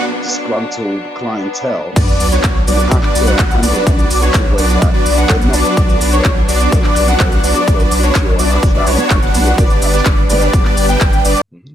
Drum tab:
CC |----------------|x---------------|----------------|----------------|
HH |----------------|x-oxx-oxx-oxxxox|x-oxx-oxx-oxxxox|x-oxx-oxx-oxxxox|
SH |----------------|xxxxx-xxx-xxxxxx|xxxxx-xxx-xxxxxx|xxxxx-xxx-xxxxxx|
CP |----------------|----x----x--x---|----x-------x---|----x----x--x---|
BD |----------------|o---o---o---o---|o---o---o---o---|o---o---o---o---|

CC |----------------|----------------|
HH |x-oxx-oxx-oxxxox|x-oxx-oxx-oxxxox|
SH |xxxxx-xxx-xxxxxx|xxxxx-xxx-xxxxxx|
CP |----x-------x---|----x----x--x---|
BD |o---o---o---o---|o---o---o---o---|